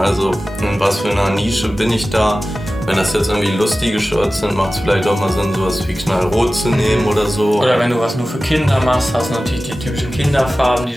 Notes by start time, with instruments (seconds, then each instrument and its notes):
0.06 log drum bass G#1, ambient pad D#3 F#3 G#3 B3 F#4, tine electric piano G#3 B3 D#4 F#4 A#4, synth stab B3 F#4 G#4, grand piano G#4, kick, low conga, shaker
0.21 high conga, shaker
0.33 log drum bass G#1, cross-stick, open hi-hat, shaker
0.47 synth stab B3 F#4 G#4, grand piano D#5, cross-stick, shaker
0.58 tine electric piano G#3 B3 D#4 F#4 B4, grand piano C#5, kick, low conga, shaker
0.73 mid tom, high conga, shaker
0.85 synth stab B3 F#4 G#4, grand piano B4, open hi-hat, shaker
0.99 grand piano B4, shaker
1.11 synth stab B3 F#4 G#4, kick, low conga, shaker
1.25 shaker
1.37 log drum bass B1, cross-stick, open hi-hat, shaker
1.51 synth stab B3 F#4 G#4, high conga, shaker
1.63 log drum bass F#1, kick, shaker
1.77 high conga, shaker
1.89 log drum bass G#1, synth stab B3 F#4 G#4, open hi-hat, low conga, shaker
2.04 log drum bass F#1, shaker
2.14 log drum bass G#1, tine electric piano G#3 B3 D#4 F#4 A#4, synth stab B3 F#4 G#4, grand piano G#4, kick, low conga, shaker
2.29 high conga, shaker
2.42 open hi-hat, shaker
2.55 log drum bass G#1, synth stab B3 F#4 G#4, grand piano D#5, cross-stick, shaker
2.66 tine electric piano G#3 B3 D#4 F#4 B4, grand piano C#5, kick, low conga, shaker
2.82 mid tom, high conga, shaker
2.93 log drum bass F#1, synth stab B3 F#4 G#4, grand piano D#5, open hi-hat, shaker
3.08 grand piano B4, cross-stick, shaker
3.19 synth stab B3 F#4 G#4, kick, low conga, shaker
3.34 cross-stick, shaker
3.45 grand piano B4, cross-stick, open hi-hat, shaker
3.60 synth stab B3 F#4 G#4, high conga, shaker
3.71 grand piano D#5, kick, shaker
3.86 high conga, shaker
3.98 log drum bass G#1, cross-stick, open hi-hat, low conga, shaker
4.13 shaker
4.23 log drum bass F#1, ambient pad E3 C#4 F#4, tine electric piano G#3 C#4 E4 F#4 A#4, synth stab A#3 E4 G#4, grand piano E5, kick, low conga, shaker
4.38 high conga, shaker
4.50 log drum bass F#1, cross-stick, open hi-hat, shaker
4.64 synth stab A#3 E4 G#4, grand piano F#5, cross-stick, shaker
4.75 tine electric piano G#3 C#4 E4 F#4 A#4, kick, low conga, shaker
4.90 mid tom, high conga, shaker
5.02 synth stab A#3 E4 G#4, grand piano F#5, open hi-hat, shaker
5.17 shaker
5.28 synth stab A#3 E4 G#4, grand piano C#5, kick, low conga, shaker
5.43 shaker
5.54 log drum bass G#1, grand piano C#5, cross-stick, open hi-hat, shaker
5.68 synth stab A#3 E4 G#4, high conga, shaker
5.80 log drum bass F#1, kick, shaker
5.95 high conga, shaker
6.06 log drum bass G#1, synth stab A#3 E4 G#4, open hi-hat, low conga, shaker
6.21 log drum bass F#1, shaker
6.32 log drum bass F#1, tine electric piano G#3 C#4 E4 F#4 C#5, synth stab A#3 E4 G#4, grand piano G#4, kick, low conga, shaker
6.47 high conga, shaker
6.59 open hi-hat, shaker
6.72 log drum bass F#1, synth stab A#3 E4 G#4, grand piano D#5, cross-stick, shaker
6.84 tine electric piano G#3 C#4 E4 F#4 B4, grand piano C#5, kick, low conga, shaker
6.92 tine electric piano C#5
6.99 mid tom, high conga, shaker
7.10 log drum bass F#1, synth stab A#3 E4 G#4, grand piano G#4, open hi-hat, shaker
7.25 cross-stick, shaker
8.40 log drum bass B1, ambient pad D#3 F#3 B3, tine electric piano B3 C#4 D#4 F#4 A#4, synth stab B3 D#4 A#4, grand piano A#4, kick, low conga, shaker
8.55 high conga, shaker
8.68 log drum bass B1, cross-stick, open hi-hat, shaker
8.81 synth stab B3 D#4 A#4, grand piano D#5, cross-stick, shaker
8.92 tine electric piano B3 C#4 D#4 F#4 C#5, grand piano C#5, kick, low conga, shaker
9.08 mid tom, high conga, shaker
9.19 synth stab B3 D#4 A#4, grand piano B4, open hi-hat, shaker
9.34 grand piano B4, shaker
9.46 synth stab B3 D#4 A#4, kick, low conga, shaker
9.60 shaker
9.72 log drum bass C#2, cross-stick, open hi-hat, shaker
9.86 synth stab B3 D#4 A#4, high conga, shaker
9.98 log drum bass A#1, kick, shaker
10.12 high conga, shaker
10.24 log drum bass B1, synth stab B3 D#4 A#4, open hi-hat, low conga, shaker
10.38 log drum bass A#1, shaker
10.49 log drum bass B1, tine electric piano B3 C#4 D#4 F#4 C#5, synth stab B3 D#4 A#4, ambient pad G#4, grand piano A#4, kick, low conga, shaker
10.64 high conga, shaker
10.77 open hi-hat, shaker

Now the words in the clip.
Also in was für einer Nische bin ich da? wenn das jetzt irgendwie lustige Shirts sind, macht es vielleicht auch mal Sinn, sowas wie knallrot zu nehmen mhm. oder so. Oder wenn du was nur für Kinder machst, hast du natürlich die typischen Kinderfarben, die